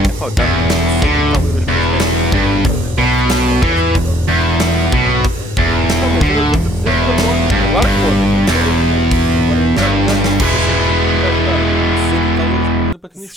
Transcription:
0.05 kick, open hi-hat
0.37 picked electric bass E1, overdriven electric guitar E2, kick
0.69 snare, open hi-hat
1.02 picked electric bass D2, overdriven electric guitar D3, kick
1.35 picked electric bass E1, overdriven electric guitar E2, kick, open hi-hat
1.67 picked electric bass E1, overdriven electric guitar E2
1.99 snare, open hi-hat
2.32 picked electric bass G1, overdriven electric guitar G2, kick
2.64 picked electric bass E1, overdriven electric guitar E2, kick, open hi-hat
2.98 picked electric bass B1, overdriven electric guitar B2
3.29 snare, open hi-hat
3.62 picked electric bass E2, overdriven electric guitar E3, kick
3.95 picked electric bass E1, overdriven electric guitar E2, kick, open hi-hat
4.27 picked electric bass E1, overdriven electric guitar E2
4.59 snare, open hi-hat
4.92 picked electric bass B1, overdriven electric guitar B2, kick
5.24 kick, open hi-hat
5.57 picked electric bass E1, overdriven electric guitar E2, kick
5.89 snare, open hi-hat
6.21 picked electric bass D2, overdriven electric guitar D3, kick
6.54 picked electric bass E1, overdriven electric guitar E2, kick, open hi-hat
6.87 picked electric bass E1, overdriven electric guitar E2
7.18 snare, open hi-hat
7.50 picked electric bass G1, overdriven electric guitar G2, kick
7.82 picked electric bass G1, overdriven electric guitar G2, kick, open hi-hat
8.47 picked electric bass E1, overdriven electric guitar E2, snare, open hi-hat
9.11 kick, open hi-hat
9.77 picked electric bass G1, overdriven electric guitar G2, snare
10.08 snare
10.24 snare
10.40 picked electric bass E1, overdriven electric guitar E3 G#3 B3, kick, crash
10.44 overdriven electric guitar E4

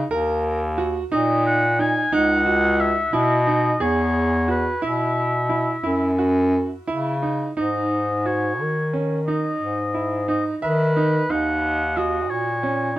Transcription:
0.11 bass clarinet D#2, grand piano A#4
0.78 grand piano F#4
1.12 bass clarinet A#2, grand piano D#4, oboe D#5
1.47 oboe F#5
1.79 grand piano D#4, oboe G#5
2.12 bass clarinet C#2, grand piano D#4, oboe F#5
2.46 grand piano F#4
2.81 oboe E5
3.13 bass clarinet B2, grand piano E4, oboe D#5
3.47 grand piano D#4
3.80 bass clarinet E2, grand piano G#4, oboe C#5
4.48 grand piano F#4, oboe B4
4.82 bass clarinet B2, grand piano E4, oboe E5
5.49 grand piano E4
5.83 bass clarinet F#2, grand piano E4
6.18 grand piano F#4
6.87 bass clarinet C#3, grand piano E4
7.22 grand piano D#4
7.57 bass clarinet G#2, grand piano D#4, oboe D#5
8.25 grand piano F#4, oboe C#5
8.61 bass clarinet D#3
8.93 grand piano C#4
9.27 grand piano D#4, oboe D#5
9.61 bass clarinet G#2
9.94 grand piano E4
10.28 grand piano D#4, oboe D#5
10.62 bass clarinet D#3, oboe B4, grand piano E5
10.97 grand piano D#4
11.30 bass clarinet D#2, grand piano D#4, oboe F#5
11.97 grand piano F#4, oboe D#5
12.30 bass clarinet A#2, oboe C#5
12.63 grand piano C#4

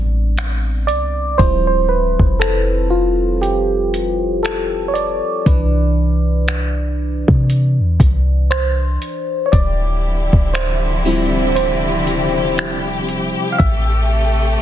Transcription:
Already playing: 808-style bass A1
0.38 finger snap, closed hi-hat
0.87 808-style bass C2, fm electric piano D5, closed hi-hat
1.38 808-style bass D1, fm electric piano F3 G3 C4 E4 C5, kick, closed hi-hat
1.67 fm electric piano C5
1.89 fm electric piano B4
2.19 808-style bass F1, kick
2.40 fm electric piano A4, finger snap, closed hi-hat
2.90 fm electric piano F4
3.42 fm electric piano G4, closed hi-hat
3.94 closed hi-hat
4.43 fm electric piano A4, finger snap, closed hi-hat
4.88 fm electric piano C#5
4.94 fm electric piano D5, closed hi-hat
5.46 808-style bass C2, fm electric piano E3 D4 B4, kick, closed hi-hat
6.48 finger snap, closed hi-hat
7.28 808-style bass C3, kick
7.50 closed hi-hat
7.79 808-style bass E2
8.00 808-style bass C2, kick, closed hi-hat
8.51 fm electric piano C5, finger snap, closed hi-hat
9.02 closed hi-hat
9.46 fm electric piano C#5
9.52 808-style bass D1, string section C3 D3 F3 E4 G4, fm electric piano D5, kick, closed hi-hat
10.33 808-style bass D1, kick
10.53 fm electric piano C5, finger snap, closed hi-hat
11.05 fm electric piano F3 G3 C4 E4
11.55 fm electric piano C5, closed hi-hat
12.07 closed hi-hat
12.58 finger snap, closed hi-hat
13.09 closed hi-hat
13.52 fm electric piano F5
13.58 808-style bass A1, string section A3, fm electric piano E5, kick, closed hi-hat

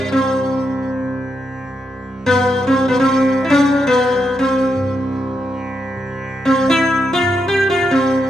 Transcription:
Already playing: tanpura C2 G2 C3
0.12 sitar C4
0.41 tanpura C3
1.03 tanpura C3
1.65 tanpura C2
2.25 tanpura G2, sitar B3
2.67 sitar C4
2.88 tanpura C3, sitar B3
3.00 sitar C4
3.45 sitar E4
3.50 tanpura C3, sitar C#4
3.87 sitar B3
4.12 tanpura C2
4.39 sitar C4
4.75 tanpura G2
5.37 tanpura C3
5.96 tanpura C3
6.45 sitar C4
6.60 tanpura C2
6.70 sitar E4
7.13 sitar F4
7.22 tanpura G2
7.48 sitar G4
7.70 sitar F4
7.82 tanpura C3
7.91 sitar C4

